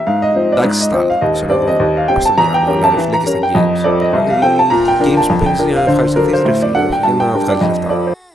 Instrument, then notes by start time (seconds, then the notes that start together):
upright piano
0.07 G#2 F5
0.22 D#5
0.35 F3 C4 C5
0.52 D5
0.64 G#2
0.80 D#5
0.93 F3 C4 C5
1.10 F5
1.21 D#2 D#5
1.50 G3 C4 C5 D5
1.68 D#5
1.80 D#2
1.97 F5
2.08 G3 C4 C5 G5
2.25 A5
2.38 E2 A#5
2.54 G5
2.67 G3 C#4 A#4
2.84 A5
2.97 E3
3.14 A#5
3.26 G3 C#4 A#4
3.43 G5
3.54 F2 D#5
3.84 F3 C4 A4 D5
4.01 D#5
4.13 C2
4.30 F5
4.42 F3 C4 A4 G5
4.59 A5
4.70 A#2 A#5
4.88 G5
5.00 F3 D4 A#4
5.17 A5
5.30 F2
5.46 G5
5.59 F3 D4 A#4
5.76 F5
5.87 D3 C5
6.16 F#3 D4 A4 A#4
6.33 C5
6.45 A2
6.62 D5
6.75 F#3 D4 A4 F#5
6.92 G5
7.03 G2 A5
7.20 G5
7.33 G3 D4 A#4
7.49 D5
7.61 F2 D#5
7.90 C4 F4 A4 D5
8.07 C5